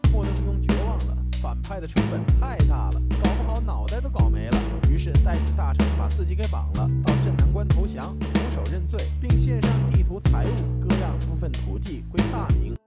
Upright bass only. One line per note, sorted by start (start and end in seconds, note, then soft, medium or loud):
0.04 1.64 B1 loud
1.64 1.89 A1 medium
1.96 2.21 A1 loud
2.28 2.54 A#1 medium
2.60 4.15 B1 loud
4.19 4.45 A1 medium
4.51 4.77 A1 medium
4.84 5.09 C#2 medium
5.15 6.71 D2 loud
6.75 7.00 C2 medium
7.07 7.32 C2 medium
7.39 7.64 C#2 loud
7.70 9.26 D2 loud
9.30 9.55 C2 medium
9.62 9.94 C2 loud
9.94 10.20 A#1 medium
10.26 11.85 B1 loud
11.85 12.11 A1 medium
12.17 12.43 A1 loud
12.50 12.75 A#1 medium